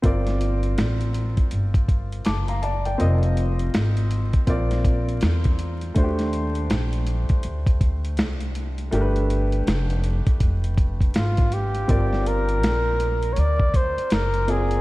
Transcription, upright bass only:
X:1
M:4/4
L:1/16
Q:"Swing 16ths" 1/4=81
K:Gm
V:1 name="Upright bass" clef=bass
G,,,4 A,,,3 z G,,,4 ^F,,,4 | F,,,4 _A,,,3 z B,,,4 =E,,4 | E,,4 B,,,3 z D,,4 C,,4 | G,,,4 F,,,3 z F,,,4 _A,,,4 |
G,,,4 B,,,4 D,,3 z ^F,,,4 |]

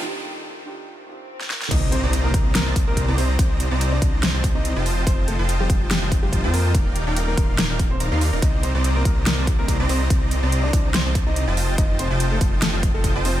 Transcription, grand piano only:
X:1
M:4/4
L:1/16
Q:"Swing 16ths" 1/4=143
K:Cdor
V:1 name="Grand piano"
z16 | [Ee] z [Cc]2 z [B,B]2 z [B,B]2 z [B,B]2 z [Cc]2- | [Cc] z4 [Dd]2 z [Cc]2 z [Ee]2 z3 | [Cc] z [A,A]2 z [G,G]2 z [G,G]2 z [G,G]2 z [B,B]2- |
[B,B] z4 [B,B]2 z [B,B]2 z [Cc]2 z3 | [Ee] z [Cc]2 z [B,B]2 z [B,B]2 z [B,B]2 z [Cc]2- | [Cc] z4 [Dd]2 z [Cc]2 z [Ee]2 z3 | [Ee] z [Cc]2 z [A,A]2 z [A,A]2 z [A,A]2 z [Cc]2 |]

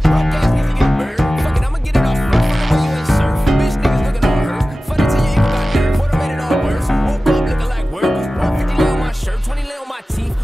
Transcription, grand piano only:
X:1
M:4/4
L:1/16
Q:1/4=79
K:Ebdor
V:1 name="Grand piano" clef=bass
E,,2 B,,,2 D,, z E,,2 z2 C,,2 B,,,2 E,,2 | A,,,2 D,,2 C,, z B,,,2 z2 A,,,2 A,,,3 z | E,,2 B,,,2 D,, z E,,2 z2 C,,2 B,,,2 E,,2 |]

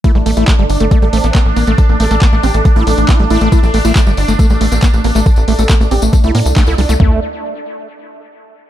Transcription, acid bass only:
X:1
M:4/4
L:1/16
Q:1/4=138
K:Aphr
V:1 name="Acid bass"
A, G, A, A, A, G, z A, A, G, A, B, B, z B, A, | z2 A, A, B, A, C z A, A, A, z B, G, A, A, | A, G, A, A, A, G, z A, A, G, A, B, B, z B, A, | z2 A, A, B, A, C z A, A, B, z A, E G, A, |
A,2 z12 z2 |]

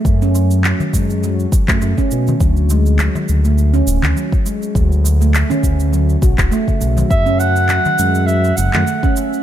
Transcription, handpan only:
X:1
M:4/4
L:1/16
Q:"Swing 16ths" 1/4=102
K:F#m
V:1 name="Handpan" clef=bass
A, C z2 F, z G, z F, z2 A,2 C z2 | F, z G, z F, z2 A,2 C z2 F, z G, z | F, z2 A,2 C z2 F, z F z A, C, F, F, | z C z2 F, z G, z F, z2 A,2 C z2 |]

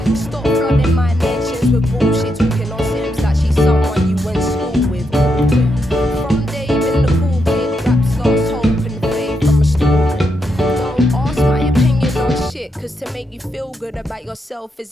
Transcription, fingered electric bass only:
X:1
M:4/4
L:1/16
Q:"Swing 16ths" 1/4=77
K:D
V:1 name="Fingered electric bass" clef=bass
A,,,3 C,, E,,2 z2 B,,,2 A,,, z A,,,2 z2 | D,,2 D,, z F,,3 z B,,, z C,, D,, B,,,4 | A,,,3 C,, E,,2 z2 B,,,2 A,,, z A,,,2 z2 | D,,2 D,, z F,,3 z B,,, z C,, D,, B,,,4 |]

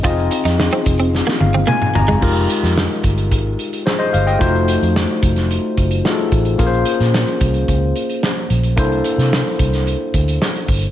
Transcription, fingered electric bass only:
X:1
M:4/4
L:1/16
Q:1/4=110
K:Fm
V:1 name="Fingered electric bass" clef=bass
F,,,2 z F,,2 z F,,,3 z G,,,2 z2 G,,,2 | F,,,2 z F,,2 z G,,,2 A,,,2 z4 G,,,2 | F,,,3 F,,2 z F,,,3 z _G,,,2 z2 =A,,,2 | B,,,2 z B,,2 z C,,2 D,,2 z4 B,,,2 |
C,,2 z C,2 z C,,3 z =D,,2 z2 G,,,2 |]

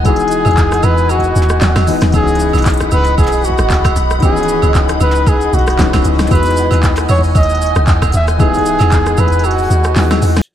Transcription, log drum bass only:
X:1
M:4/4
L:1/16
Q:"Swing 16ths" 1/4=115
K:E
V:1 name="Log drum bass" clef=bass
z3 E,,3 E,,4 D,,2 D,, E,, z D,, | C,,3 B,,,3 C,,2 B,,,3 G,,, C,,2 B,,,2 | z3 C,,3 C,,4 B,,,2 B,,,2 C,,2 | E,,3 D,,3 E,,2 D,,3 C,, E,,2 D,,2 |
z3 E,,3 E,,4 D,,2 D,,2 E,,2 |]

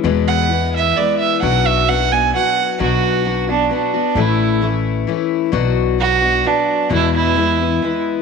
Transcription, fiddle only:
X:1
M:3/4
L:1/8
Q:1/4=131
K:Bdor
V:1 name="Fiddle"
z f2 e d e | f e f g f2 | F3 D D2 | E2 z4 |
z2 F2 D2 | E E4 z |]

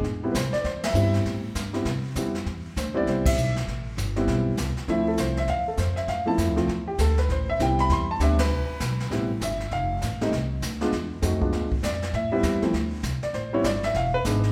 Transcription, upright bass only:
X:1
M:4/4
L:1/8
Q:"Swing" 1/4=198
K:Am
V:1 name="Upright bass" clef=bass
A,,,2 C,, z E,,2 G,,2 | A,,2 G,,2 C,2 F,,2 | E,,2 D,,2 C,,2 B,,,2 | A,,,2 G,,,2 B,,,2 C,, z |
D,,2 C,,2 E,,2 F,,2 | A,,2 (3F,, D,, C,, E,,2 D,,2 | A,,,2 C,,2 E,,2 D,,2 | C,, z B,,,2 A,,,2 G,,,2 |
F,,,2 A,,,2 C,,2 D,,2 | E,,2 F,,2 D,, z F,,2 | A,,2 E,, z D,,2 C,, z | A,,,2 G,,,2 E,,,2 ^G,,,2 |]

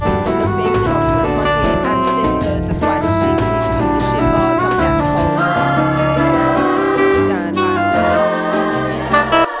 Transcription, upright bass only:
X:1
M:4/4
L:1/8
Q:1/4=153
K:G
V:1 name="Upright bass" clef=bass
G,,, z3 D,,4 | F,,, z3 =F,,,4 | E,,, z3 B,,,4 | D,, z3 ^C,,4 |
C,, z3 G,,4 | =F,, z3 C,,4 |]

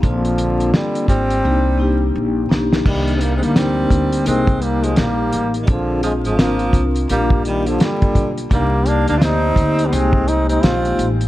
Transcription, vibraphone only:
X:1
M:4/4
L:1/16
Q:"Swing 16ths" 1/4=85
K:Cm
V:1 name="Vibraphone"
[B,CDF]6- [B,CDF] z [B,DEG]2 [B,DEG]4 [B,DEG]2 | [B,DEG]4 [B,DEB]4 [B,EGB]6- [B,EGB] z | [CDFA]4 [CDFB]4 [B,DFG]6- [B,DFG] z | [B,DEG]4 [B,EGd]4 [G,A,B,EG]6- [G,A,B,EG] z |]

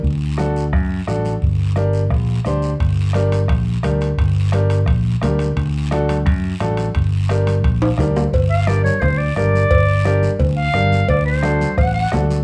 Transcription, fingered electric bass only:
X:1
M:4/4
L:1/8
Q:1/4=174
K:Gm
V:1 name="Fingered electric bass" clef=bass
D,,4 ^F,,2 A,,,2 | G,,,4 B,,,2 D,,2 | G,,,4 B,,,2 D,,2 | G,,,4 B,,,2 D,,2 |
D,,4 ^F,,2 A,,,2 | G,,,4 B,,,2 D,,2 | G,,,4 D,,2 G,,,2 | G,,,4 D,,2 G,,,2 |
D,,4 A,,,2 D,,2 |]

